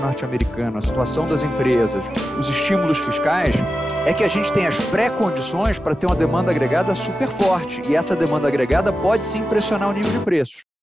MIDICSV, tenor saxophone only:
0, 0, Header, 1, 2, 480
1, 0, Start_track
1, 0, Tempo, 875912
1, 456, Time_signature, 6, 3, 24, 8
1, 5625, End_track
2, 0, Start_track
2, 0, Title_t, "Tenor saxophone"
2, 0, Program_c, 0, 66
2, 0, Note_on_c, 0, 57, 79
2, 266, Note_off_c, 0, 57, 0
2, 476, Note_on_c, 0, 60, 85
2, 1151, Note_on_c, 0, 61, 59
2, 1159, Note_off_c, 0, 60, 0
2, 1195, Note_on_c, 0, 62, 93
2, 1203, Note_off_c, 0, 61, 0
2, 1874, Note_on_c, 0, 63, 62
2, 1882, Note_off_c, 0, 62, 0
2, 1910, Note_on_c, 0, 64, 92
2, 1918, Note_off_c, 0, 63, 0
2, 2379, Note_off_c, 0, 64, 0
2, 2382, Note_on_c, 0, 62, 84
2, 2602, Note_off_c, 0, 62, 0
2, 2627, Note_on_c, 0, 60, 85
2, 3139, Note_off_c, 0, 60, 0
2, 3350, Note_on_c, 0, 57, 80
2, 3801, Note_off_c, 0, 57, 0
2, 3831, Note_on_c, 0, 57, 72
2, 4062, Note_on_c, 0, 59, 74
2, 4071, Note_off_c, 0, 57, 0
2, 4295, Note_off_c, 0, 59, 0
2, 4298, Note_on_c, 0, 59, 70
2, 4521, Note_off_c, 0, 59, 0
2, 4541, Note_on_c, 0, 59, 70
2, 4785, Note_on_c, 0, 57, 77
2, 4793, Note_off_c, 0, 59, 0
2, 5625, Note_off_c, 0, 57, 0
2, 5625, End_track
0, 0, End_of_file